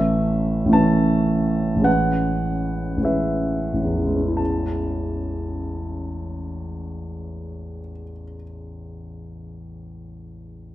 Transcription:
Already playing: A1 E3 A3 C#4 B4 E5
0.65 A1 E3 A3
0.71 C#4 B4 A5
1.76 A1 E3 G#3
1.81 C#4 B4 F#5
2.97 A1 E3 G#3
3.03 C#4 B4 E5
3.74 A1
3.84 E2
3.95 E3
4.05 G#3
4.16 C#4
4.27 E4
4.37 A5

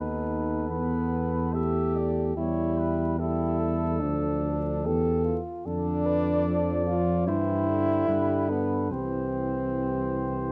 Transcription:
Already playing: D#2 B3 D#4 A4 B4
0.70 E2 B3 B4
1.53 A3 G4 E5
1.97 D5
2.35 E2 G3 E4 G4 C#5
2.78 B4
3.18 G3 E4 G4 A4
3.59 A4
4.01 D2 F3 D4 A4
4.85 E2 E3 G4 A4
5.24 F4
5.66 F2 D3 D4 A4 D5
6.06 B4
6.46 F3 A4
6.87 F4
7.27 G2 E3 E4 G4 C5
7.68 D3
8.08 G2 G4 B4
8.49 B3 A4
8.92 C2 E3 C4 G4 C5

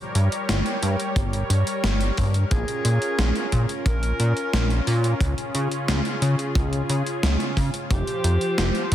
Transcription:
Already playing: G3 G4 A#4 C#5
0.15 G2, closed hi-hat
0.32 closed hi-hat
0.49 G1, snare, closed hi-hat
0.66 closed hi-hat
0.82 G2, closed hi-hat
1.00 closed hi-hat
1.16 G1, kick, closed hi-hat
1.33 closed hi-hat
1.50 G2, closed hi-hat
1.67 closed hi-hat
1.84 G1, snare, closed hi-hat
2.01 closed hi-hat
2.17 G2, kick, open hi-hat
2.34 closed hi-hat
2.51 A#1 C#4 F4 G#4, kick, closed hi-hat
2.68 closed hi-hat
2.85 A#2, closed hi-hat
3.02 closed hi-hat
3.18 A#1, snare, closed hi-hat
3.36 closed hi-hat
3.52 A#2, kick, closed hi-hat
3.69 closed hi-hat
3.86 A#1 A#4, kick, closed hi-hat
4.03 closed hi-hat
4.20 A#2, closed hi-hat
4.37 closed hi-hat
4.53 A#1, snare, closed hi-hat
4.70 closed hi-hat
4.87 A#2, open hi-hat
5.04 closed hi-hat
5.21 C#2 C#3 G#4, kick, closed hi-hat
5.38 closed hi-hat
5.55 C#3, closed hi-hat
5.72 closed hi-hat
5.88 C#2, snare, closed hi-hat
6.05 closed hi-hat
6.22 C#3, closed hi-hat
6.39 closed hi-hat
6.55 C#2, kick, closed hi-hat
6.73 closed hi-hat
6.89 C#3, closed hi-hat
7.07 closed hi-hat
7.23 C#2, snare, closed hi-hat
7.40 closed hi-hat
7.57 C#3, kick, open hi-hat
7.74 closed hi-hat
7.90 F1 F3 G4 C5, kick, closed hi-hat
8.07 closed hi-hat
8.24 F2, closed hi-hat
8.41 closed hi-hat
8.58 F1, snare, closed hi-hat
8.75 closed hi-hat

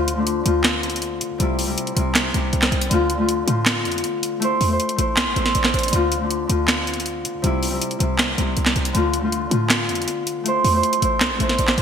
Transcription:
Already playing: D2 D3 A3 F4 C5 D5
0.08 closed hi-hat
0.15 D3 A3
0.19 D4
0.27 closed hi-hat
0.43 D2 D3 A3, closed hi-hat
0.48 F4
0.64 snare, clap, closed hi-hat
0.83 closed hi-hat
0.90 closed hi-hat
0.96 closed hi-hat
1.02 closed hi-hat
1.21 D3, closed hi-hat
1.31 D2
1.38 C2 C3 G3, closed hi-hat
1.42 E4
1.59 open hi-hat
1.66 C3 G3
1.70 E4
1.78 closed hi-hat
1.87 closed hi-hat
1.95 C2 C3 G3, closed hi-hat
1.99 E4
2.15 snare, clap, closed hi-hat
2.32 C2 C3 G3, closed hi-hat
2.36 E4
2.53 C2, closed hi-hat
2.62 snare, clap
2.72 C2, closed hi-hat
2.82 closed hi-hat
2.89 D2 D3 A3, closed hi-hat
2.93 F4
3.10 closed hi-hat
3.17 D3 A3
3.21 F4
3.29 closed hi-hat
3.46 A2 D3 A3, closed hi-hat
3.50 F4
3.66 snare, clap, closed hi-hat
3.85 F2, closed hi-hat
3.92 closed hi-hat
3.98 closed hi-hat
4.04 closed hi-hat
4.23 closed hi-hat
4.40 A3 E4, closed hi-hat
4.44 C5
4.61 E2, open hi-hat
4.68 A3 E4
4.73 C5
4.80 closed hi-hat
4.89 closed hi-hat
4.96 A1 A3 E4, closed hi-hat
5.00 C5
5.17 C2, snare, clap, closed hi-hat
5.27 A1
5.34 A1 A3 E4 E5, closed hi-hat
5.38 C5
5.46 snare
5.55 A1 D5, closed hi-hat
5.64 snare, clap
5.74 A1 C5, closed hi-hat
5.79 closed hi-hat
5.83 closed hi-hat
5.88 D3, closed hi-hat
5.93 D2 A3 F4, closed hi-hat
6.12 closed hi-hat
6.19 D3 A3
6.23 D4
6.31 closed hi-hat
6.47 D2 D3 A3, closed hi-hat
6.51 F4
6.68 snare, clap, closed hi-hat
6.87 closed hi-hat
6.94 closed hi-hat
7.00 closed hi-hat
7.06 closed hi-hat
7.25 D3, closed hi-hat
7.34 D2
7.42 C2 C3 G3, closed hi-hat
7.46 E4
7.63 open hi-hat
7.70 C3 G3
7.74 E4
7.82 closed hi-hat
7.91 closed hi-hat
7.99 C2 C3 G3, closed hi-hat
8.03 E4
8.19 snare, clap, closed hi-hat
8.36 C2 C3 G3, closed hi-hat
8.40 E4
8.57 C2, closed hi-hat
8.66 snare, clap
8.76 C2, closed hi-hat
8.85 closed hi-hat
8.93 D2 D3 A3, closed hi-hat
8.97 F4
9.14 closed hi-hat
9.21 D3 A3
9.25 F4
9.32 closed hi-hat
9.49 A2 D3 A3, closed hi-hat
9.53 F4
9.70 snare, clap, closed hi-hat
9.89 F2, closed hi-hat
9.95 closed hi-hat
10.02 closed hi-hat
10.08 closed hi-hat
10.27 closed hi-hat
10.44 A3 E4, closed hi-hat
10.48 C5
10.64 E2, open hi-hat
10.72 A3 E4
10.76 C5
10.83 closed hi-hat
10.93 closed hi-hat
11.00 A1 A3 E4, closed hi-hat
11.04 C5
11.21 C2, snare, clap, closed hi-hat
11.31 A1
11.38 A1 A3 E4 E5, closed hi-hat
11.42 C5
11.49 snare
11.59 A1 D5, closed hi-hat
11.68 snare, clap
11.78 D2 C5, closed hi-hat

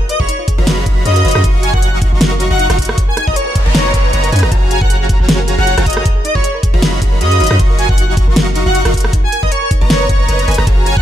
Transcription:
0.01 A#4
0.09 B4 D#5, closed hi-hat
0.20 F#1 F#4 G#4 C#5 D#5 F5 A#5 B5, kick
0.29 D#4, closed hi-hat
0.39 F4
0.48 G#4, kick, closed hi-hat
0.58 F#1 F#4 A#4 C#5 D#5 F5 A#5 B5
0.67 B4, snare, closed hi-hat
0.77 G#4
0.86 F#1 D#4 C#5 D#5 A#5 B5, kick, closed hi-hat
0.97 F4
1.05 F#2 F#4 G#4 C#5 D#5 F5 A#5 B5, closed hi-hat
1.16 A#4, closed hi-hat
1.25 F#1 F#4 B4 C#5 D#5 F5 A#5 B5, closed hi-hat
1.28 closed hi-hat
1.31 G#4, closed hi-hat
1.35 F#2 F#4 C#5 D#5 F5 A#5 B5, cross-stick
1.44 F#1 D#4 D#5 F5 A#5 C#6, kick, closed hi-hat
1.54 F4
1.63 F#4 G#5, closed hi-hat
1.74 F#1 F#4 A#4 D#5 F5 F#5 C#6, kick
1.82 C#5, closed hi-hat
1.93 F#4
2.02 D#4, kick, closed hi-hat
2.12 F#1 F4 F#4 D#5 F5 A#5 C#6
2.21 F#4, snare, closed hi-hat
2.31 A#4
2.40 C#5, closed hi-hat
2.50 F#1 F#4 D#5 F5 F#5 A#5 C#6
2.59 D#4, closed hi-hat
2.70 F#1 F4 F#4 D#5 F5 A#5 C#6, cross-stick, closed hi-hat
2.79 kick, closed hi-hat
2.82 closed hi-hat
2.85 closed hi-hat
2.89 A#4, cross-stick
2.98 C#5, kick, closed hi-hat, noise sweep
3.08 A#4 G#5
3.17 D#4 G#5, cross-stick, closed hi-hat
3.27 F#1 F#4 B4 D#5 A#5, kick
3.36 A#4 C#5, closed hi-hat
3.47 B4 C#5
3.55 C#5, kick, closed hi-hat
3.66 F#1 A#4 B4 D#5 A#5
3.75 D#4 C#5, snare, closed hi-hat
3.85 F#4
3.94 F#1 A#4 B4 D#5 A#5, kick, closed hi-hat
4.04 B4
4.13 F#1 B4 C#5 D#5 A#5, closed hi-hat
4.24 A#4, closed hi-hat
4.32 F#2 D#4 B4 D#5 G#5, closed hi-hat
4.36 closed hi-hat
4.39 F#4 B4 D#5 A#5, closed hi-hat
4.43 F#1 A#5, cross-stick
4.52 F#1 F4 F#4 C#5 F5 G#5 A#5, kick, closed hi-hat
4.62 F#4
4.71 G#4 G#5, closed hi-hat
4.81 F#1 A#4 C#5 F5 F#5 A#5, kick
4.90 G#4, closed hi-hat
5.01 G#4
5.09 F4, kick, closed hi-hat
5.20 F#1 F#4 C#5 F5 G#5 A#5
5.29 G#4, snare, closed hi-hat
5.39 A#4
5.48 G#4, closed hi-hat
5.58 F#1 F#4 G#4 C#5 F5 F#5 G#5 A#5
5.67 F4, closed hi-hat
5.77 F#1 F#4 C#5 F5 G#5 A#5, cross-stick, closed hi-hat
5.86 G#4 D#5, kick, closed hi-hat
5.90 closed hi-hat
5.93 A#4, closed hi-hat
5.97 D#5, cross-stick
6.05 G#4, kick, closed hi-hat
6.16 G#4
6.25 D#4 D#5, closed hi-hat
6.35 F#1 F4 F#4 C#5 D#5 F5 A#5 B5, kick
6.44 G#4, closed hi-hat
6.54 A#4
6.63 G#4, kick, closed hi-hat
6.74 F#1 F#4 G#4 C#5 D#5 F5 A#5 B5
6.82 D#4, snare, closed hi-hat
6.93 F4
7.02 F#1 F#4 G#4 B5, kick, closed hi-hat
7.12 A#4
7.21 F#2 F#4 G#4 C#5 D#5 F5 A#5 B5, closed hi-hat
7.31 G#4, closed hi-hat
7.40 F#1 D#4 F#4 C#5 D#5 F5 A#5 B5, closed hi-hat
7.44 closed hi-hat
7.47 closed hi-hat
7.51 F#2 F4 F#4 C#5 D#5 F5 A#5 B5, cross-stick
7.59 F#1 F#4 D#5 F5 A#5 C#6, kick, closed hi-hat
7.70 A#4
7.79 F#4 G#5, closed hi-hat
7.89 F#1 F#4 D#5 F5 F#5 A#5 C#6, kick
7.98 D#4, closed hi-hat
8.08 F4
8.17 F#4, kick, closed hi-hat
8.27 F#1 F#4 A#4 D#5 F5 A#5 C#6
8.36 F#4, snare, closed hi-hat
8.47 F#4
8.55 D#4, closed hi-hat
8.66 F#1 F4 F#4 D#5 F5 F#5 A#5 C#6
8.75 F#4, closed hi-hat
8.85 F#1 F#4 A#4 D#5 F5 A#5 C#6, cross-stick, closed hi-hat
8.94 F#4, kick, closed hi-hat
8.97 closed hi-hat
9.00 closed hi-hat
9.04 F#4, cross-stick
9.13 D#4, kick, closed hi-hat
9.24 F#4 G#5
9.32 A#4 G#5, closed hi-hat
9.43 F#1 B4 D#5 A#5, kick
9.52 A#4 C#5, closed hi-hat
9.62 A#4 C#5
9.71 D#4, kick, closed hi-hat
9.81 F#1 F#4 B4 D#5 A#5
9.90 A#4 C#5, snare, closed hi-hat
10.01 B4
10.09 F#1 F#5 A#5, kick, closed hi-hat
10.20 B4
10.28 F#1 A#4 B4 D#5 A#5, closed hi-hat
10.39 C#5, closed hi-hat
10.48 F#1 A#4 B4 D#5 G#5, closed hi-hat
10.51 closed hi-hat
10.54 closed hi-hat
10.58 F#1 B4 C#5 D#5 A#5, cross-stick
10.67 F#1 F#4 G#4 C#5 G#5 A#5, kick, closed hi-hat
10.78 G#4
10.86 F4 G#5, closed hi-hat
10.97 F#1 F#4 F#5, kick

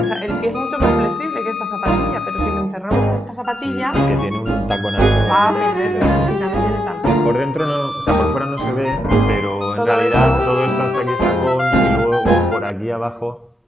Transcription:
0.03 G#6
0.16 G6
0.28 F1 F2 A#3 D4 F4 F6
0.55 D#6
0.80 D#2 D#3 G3 A#3 D#4 F4
1.85 A#1 A#2 D#3 G3 A#3 D#4 F4
2.38 D#2 D#3 G3 D#4 F4
2.91 G#1 G#2 D#3 G#3 C4 D#4 G#4
3.45 F6
3.93 C#2 C#3 F3 G#3 C#4 F4 G#4 D#6
4.19 C#6
4.31 C#6
4.46 G#1 G#2 C#4 F4 G#4 F6
4.71 G#6
4.97 G#1 G#2 D#3 G#3 C4 F#4 G#4
5.24 D#4
5.50 G#4
5.76 F#4
6.00 C#2 C#3 D#3 G#3 C#4 D#4 F4
6.28 G4
6.53 G#1 G#2 C#4 D#4 F4 G#4
7.04 D2 D3 F3 A#3 D4 F4 A#5
7.58 D6
8.07 D#2 D#3 G3 A#3 D#4 G4 D#6
8.58 A#1 A#2 A#3 D#4 G4 C6
8.85 A#5
8.91 F1
8.97 F#1
9.04 G1
9.09 G#1 G#2 D#3 A#3 C4 G#4 C6
9.61 D#6
9.89 E6
10.13 C2 C3 E3 A#3 C4 E4 G4
10.39 G4
10.51 G#4
10.66 G1 G2 A#3 C4 E4 G4
10.94 C#5
11.07 C5
11.19 F2 F3 G#3 C4 F4 G#4
11.46 E5
11.59 F5
11.72 C2 C3 F3 G#3 C4 F4 G#4
11.98 F5
12.12 G5
12.25 F2 F3 G#3 C4 F4 G#4 G#5
12.51 F5
12.65 F5

